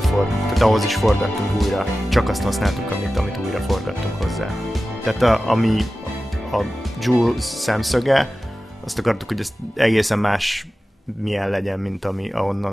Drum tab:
HH |xoxoxoxo|xoxoxoxo|xoxoxoxo|xoxoxoxo|
SD |--o---o-|--o---o-|--o---o-|--o---o-|
BD |o-o-o-o-|o-o-o-o-|o-o-o-o-|o-o-o-o-|

HH |xoxoxoxo|xoxoxoxo|
SD |--o---o-|--o---o-|
BD |o-o-o-o-|o-o-o-o-|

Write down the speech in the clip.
for, tehát ahhoz is forgattunk újra. Csak azt használtuk, amit, amit újra forgattunk hozzá. Tehát a, ami a Jules szemszöge, azt akartuk, hogy ez egészen más milyen legyen, mint, ami, ahonnan